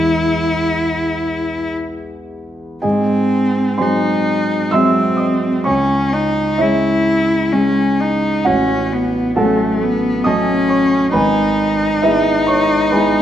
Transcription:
Already playing: E2 E3 G#3 E4
2.82 G#2 C4 G#4 D#5 G#5
3.78 F#3 G#3 C4 C5 G#5 C6
3.82 D#4
4.71 F#3 G#3 C4 E5 C6 E6
5.17 D#5 D#6
5.64 C#2 C#4 C#5 G#5 C#6
6.13 D#4
6.58 G#3 C#4 E4 C#5 E5
7.53 G#3 C#4
8.00 D#4
8.45 A1 C#4 F#4 C#5 F#5
8.93 B3
9.36 F#3 A3 C#4 A4 F#5 A5
9.82 B3
10.24 F#3 A3 C#4 D#5 A5 D#6
10.69 C#5 C#6
11.12 G#1 D#4 B4 G#5 B5
12.02 G#3 B3 E4 B4 E5
12.47 C#5 C#6
12.91 G#3 B3 E4 B4 G#5 B5

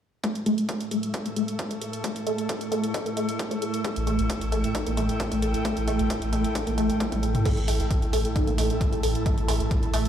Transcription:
0.24 A2 A3 E4, kick, closed hi-hat
0.35 closed hi-hat
0.46 A3, closed hi-hat
0.58 closed hi-hat
0.69 kick, closed hi-hat
0.74 A4 A5
0.81 closed hi-hat
0.91 A3, closed hi-hat
1.03 closed hi-hat
1.14 kick, closed hi-hat
1.26 A#3, closed hi-hat
1.36 A3, closed hi-hat
1.48 closed hi-hat
1.59 kick, closed hi-hat
1.71 A3, closed hi-hat
1.81 A4, closed hi-hat
1.93 closed hi-hat
2.04 A3, kick, closed hi-hat
2.16 closed hi-hat
2.27 A3, closed hi-hat
2.38 closed hi-hat
2.49 kick, closed hi-hat
2.61 closed hi-hat
2.72 A3, closed hi-hat
2.84 closed hi-hat
2.94 D#4, kick, closed hi-hat
3.06 A#3, closed hi-hat
3.17 A3, closed hi-hat
3.29 closed hi-hat
3.39 kick, closed hi-hat
3.51 A3, closed hi-hat
3.62 A4, closed hi-hat
3.74 closed hi-hat
3.84 A3, kick, closed hi-hat
3.96 A1 G5, closed hi-hat
4.07 A1 A3, closed hi-hat
4.19 A1, closed hi-hat
4.30 kick, closed hi-hat
4.41 A1, closed hi-hat
4.52 A1 A3, closed hi-hat
4.64 closed hi-hat
4.75 D#4, kick, closed hi-hat
4.86 A1 A#3, closed hi-hat
4.97 A1 A3, closed hi-hat
5.09 closed hi-hat
5.20 kick, closed hi-hat
5.32 A1 A3, closed hi-hat
5.42 A1 A4, closed hi-hat
5.54 closed hi-hat
5.65 A3, kick, closed hi-hat
5.77 A1, closed hi-hat
5.88 A1 A3, closed hi-hat
5.99 A1, closed hi-hat
6.10 kick, closed hi-hat
6.22 A1, closed hi-hat
6.33 A1 A3, closed hi-hat
6.44 closed hi-hat
6.55 D#4, kick, closed hi-hat
6.67 A1 A#3, closed hi-hat
6.78 A1 A3, closed hi-hat
6.90 closed hi-hat
7.00 kick, closed hi-hat, high tom
7.12 A1 A3, closed hi-hat, high tom
7.23 A1 A4, closed hi-hat
7.35 closed hi-hat, mid tom
7.45 A2 A3, kick, closed hi-hat, crash
7.57 A1, closed hi-hat
7.68 A1 A3, open hi-hat
7.80 A1, closed hi-hat
7.91 kick, closed hi-hat
8.02 A1, closed hi-hat
8.13 A1 A3, open hi-hat
8.25 closed hi-hat
8.36 D#4, kick, closed hi-hat
8.44 A1 A#3 A5, closed hi-hat
8.58 A1 A3, open hi-hat
8.70 closed hi-hat
8.81 kick, closed hi-hat
8.93 A1 A3, closed hi-hat
9.03 A1 A4, open hi-hat
9.15 closed hi-hat
9.26 A3, kick, closed hi-hat
9.38 A1, closed hi-hat
9.48 A1 A3, open hi-hat
9.60 A1, closed hi-hat
9.71 kick, closed hi-hat
9.83 A1, closed hi-hat
9.94 A1 A3, open hi-hat

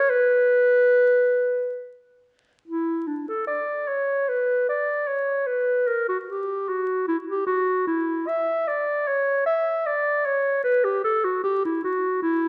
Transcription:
Already playing: C#5
0.10 B4
2.68 E4
3.07 D4
3.28 A4
3.47 D5
3.88 C#5
4.29 B4
4.69 D5
5.07 C#5
5.47 B4
5.87 A#4
6.09 F#4
6.28 G4
6.69 F#4
7.08 E4
7.28 G4
7.46 F#4
7.87 E4
8.27 E5
8.68 D5
9.08 C#5
9.46 E5
9.86 D5
10.26 C#5
10.64 B4
10.84 G4
11.04 A4
11.24 F#4
11.44 G4
11.65 E4
11.84 F#4
12.22 E4

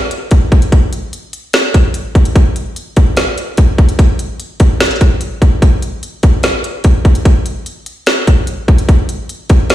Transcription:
0.11 closed hi-hat
0.31 kick, closed hi-hat
0.52 kick, closed hi-hat
0.62 closed hi-hat
0.72 kick, closed hi-hat
0.93 closed hi-hat
1.13 closed hi-hat
1.33 closed hi-hat
1.53 snare, closed hi-hat
1.74 kick, closed hi-hat
1.94 closed hi-hat
2.15 kick, closed hi-hat
2.25 closed hi-hat
2.36 kick, closed hi-hat
2.56 closed hi-hat
2.76 closed hi-hat
2.96 kick, closed hi-hat
3.17 snare, closed hi-hat
3.38 closed hi-hat
3.57 kick, closed hi-hat
3.78 kick, closed hi-hat
3.89 closed hi-hat
3.99 kick, closed hi-hat
4.19 closed hi-hat
4.40 closed hi-hat
4.60 kick, closed hi-hat
4.80 snare, closed hi-hat
4.86 closed hi-hat
4.91 closed hi-hat
4.96 closed hi-hat
5.01 kick, closed hi-hat
5.21 closed hi-hat
5.42 kick, closed hi-hat
5.62 kick, closed hi-hat
5.82 closed hi-hat
6.03 closed hi-hat
6.23 kick, closed hi-hat
6.43 snare, closed hi-hat
6.64 closed hi-hat
6.84 kick, closed hi-hat
7.05 kick, closed hi-hat
7.15 closed hi-hat
7.25 kick, closed hi-hat
7.46 closed hi-hat
7.66 closed hi-hat
7.86 closed hi-hat
8.06 snare, closed hi-hat
8.27 kick, closed hi-hat
8.47 closed hi-hat
8.68 kick, closed hi-hat
8.78 closed hi-hat
8.89 kick, closed hi-hat
9.09 closed hi-hat
9.29 closed hi-hat
9.50 kick, closed hi-hat
9.70 snare, closed hi-hat

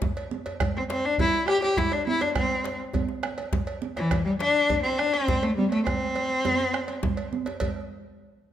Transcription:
0.02 bombo low, djembe slap, djembe bass, low conga
0.17 cowbell, djembe slap
0.31 high conga
0.46 cowbell, djembe tone
0.60 bombo rim, bombo low, cowbell, djembe slap, high conga, djembe bass, low conga
0.77 C4
0.90 C4, cowbell, djembe slap
1.04 D4, bombo rim, djembe slap
1.18 E4, bombo low, cowbell, high conga, low conga, djembe bass
1.34 djembe tone
1.48 G4, bombo rim, cowbell, high conga
1.62 G4, bombo rim, cowbell, high conga
1.77 E4, bombo rim, bombo low, djembe slap, low conga, djembe bass
1.92 D4, bombo rim, cowbell
2.07 E4, djembe slap, high conga
2.21 D4, bombo rim, cowbell, djembe tone
2.35 C4, bombo rim, bombo low, cowbell, djembe slap, high conga, djembe bass, low conga
2.64 cowbell, djembe slap
2.79 bombo rim, djembe slap
2.93 bombo low, cowbell, high conga, djembe bass, low conga
3.09 djembe tone
3.23 bombo rim, cowbell, high conga
3.38 bombo rim, cowbell, high conga
3.53 bombo rim, bombo low, djembe slap, djembe bass, low conga
3.67 bombo rim, cowbell
3.82 djembe slap, high conga
3.96 E3, bombo rim, cowbell, djembe tone
4.11 bombo rim, bombo low, cowbell, djembe slap, high conga, djembe bass, low conga
4.25 G3
4.39 D4, cowbell, djembe slap
4.56 djembe slap
4.69 bombo low, cowbell, high conga, djembe bass, low conga
4.83 C4, djembe tone
4.98 D4, bombo rim, cowbell, high conga
5.13 C4, bombo rim, cowbell, high conga
5.28 bombo rim, bombo low, djembe slap, djembe bass, low conga
5.42 A3, bombo rim, cowbell
5.57 G3, djembe slap, high conga
5.71 A3, bombo rim, cowbell
5.86 C4, bombo rim, bombo low, cowbell, high conga, low conga, djembe bass
6.02 high conga
6.16 cowbell, high conga
6.30 djembe slap
6.45 bombo rim, cowbell, high conga, low conga, djembe bass
6.60 high conga, djembe tone
6.74 bombo rim, cowbell
6.88 cowbell, high conga
7.03 bombo rim, bombo low, djembe slap, low conga, djembe bass
7.17 cowbell
7.33 high conga
7.46 cowbell, high conga, djembe tone
7.60 bombo low, cowbell, low conga, djembe bass

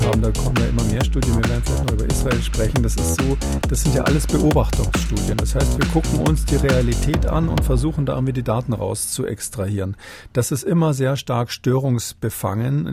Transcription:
0.02 G#3, closed hi-hat
0.13 kick, closed hi-hat
0.24 closed hi-hat
0.35 E1, open hi-hat
0.46 closed hi-hat
0.57 kick, snare, closed hi-hat
0.79 E1, open hi-hat
0.90 closed hi-hat
1.01 kick, closed hi-hat
1.22 E2, kick, open hi-hat
1.33 closed hi-hat
1.44 kick, snare, closed hi-hat
1.55 closed hi-hat
1.66 C#2, open hi-hat
1.77 closed hi-hat
1.88 kick, closed hi-hat
1.99 closed hi-hat
2.10 E1, kick, open hi-hat
2.21 closed hi-hat
2.32 kick, snare, closed hi-hat
2.54 E1, snare, open hi-hat
2.65 closed hi-hat
2.76 kick, closed hi-hat
2.98 E2, open hi-hat
3.09 closed hi-hat
3.20 kick, snare, closed hi-hat
3.31 closed hi-hat
3.41 C#2, open hi-hat
3.52 closed hi-hat
3.63 kick, closed hi-hat
3.74 closed hi-hat
3.85 B1, open hi-hat
3.96 closed hi-hat
4.07 kick, snare, closed hi-hat
4.29 B1, open hi-hat
4.40 closed hi-hat
4.51 kick, closed hi-hat
4.73 F#1, kick, open hi-hat
4.84 closed hi-hat
4.95 kick, snare, closed hi-hat
5.06 closed hi-hat
5.17 F#1, open hi-hat
5.28 closed hi-hat
5.39 kick, closed hi-hat
5.49 closed hi-hat
5.60 B1, kick, open hi-hat
5.71 closed hi-hat
5.82 kick, snare, closed hi-hat
5.93 closed hi-hat
6.04 B1, snare, open hi-hat
6.15 closed hi-hat
6.26 kick, closed hi-hat
6.37 closed hi-hat
6.48 B1, open hi-hat
6.59 closed hi-hat
6.70 kick, snare, closed hi-hat
6.81 closed hi-hat
6.92 F#1, open hi-hat
7.03 closed hi-hat
7.14 G#1, kick, impact
7.58 G#1, kick

